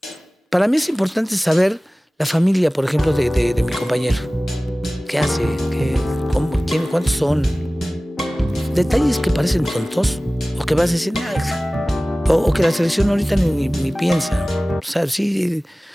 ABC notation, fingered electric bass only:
X:1
M:4/4
L:1/16
Q:"Swing 16ths" 1/4=81
K:Em
V:1 name="Fingered electric bass" clef=bass
z16 | E,,,2 z B,,, z3 B,,,4 z _E,, E,, E,,2 | D,,2 z E,, z3 E,,4 z2 G,, _E,,2 | D,,2 z B,,, z3 B,,,4 z2 D,, E,,2 |
_E,,2 z D,, z3 D,,4 z2 =F,, F,,2 |]